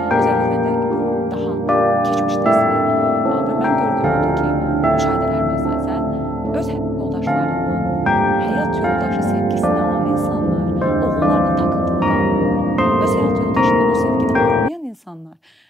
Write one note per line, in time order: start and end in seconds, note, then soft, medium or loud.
0.11 0.87 A#3 medium
0.11 1.24 G5 medium
0.90 1.63 D4 soft
0.90 1.64 G4 soft
1.67 2.41 D4 soft
1.67 2.42 G4 soft
1.67 2.43 D5 medium
2.45 3.22 A3 medium
2.45 3.60 E5 medium
3.25 4.00 C#4 soft
3.25 4.00 A4 soft
3.64 4.02 G5 medium
4.04 4.82 D3 medium
4.04 4.81 D4 soft
4.04 4.81 A4 soft
4.04 4.81 F5 medium
4.83 5.63 A3 soft
4.83 6.83 E5 medium
5.64 6.42 D4 soft
5.64 6.43 A4 soft
6.45 7.23 A3 soft
6.45 7.22 C#4 soft
6.45 7.22 A4 soft
7.26 7.58 D3 soft
7.26 9.59 A4 soft
7.26 8.03 F5 medium
7.67 7.99 F3 soft
8.06 8.38 G3 soft
8.06 8.82 G5 medium
8.46 8.77 A3 soft
8.84 9.16 F3 soft
8.84 9.60 F5 medium
9.24 9.56 G3 soft
9.63 9.95 F3 soft
9.63 11.97 A4 soft
9.63 10.77 D5 medium
10.00 10.32 D3 soft
10.43 10.74 E3 soft
10.82 11.13 D3 soft
10.82 11.19 C5 medium
11.22 11.54 E3 soft
11.22 11.99 D5 medium
11.61 11.93 F3 soft
12.02 12.33 G3 soft
12.02 14.31 A#4 soft
12.02 12.76 A#5 medium
12.41 12.71 A#3 soft
12.78 13.09 A3 medium
12.78 13.53 C6 medium
13.18 13.49 A#3 soft
13.57 13.88 C4 medium
13.57 14.31 A#5 medium
13.96 14.27 A3 medium
14.34 14.65 A#3 soft
14.34 14.69 A#4 soft
14.34 14.69 G5 medium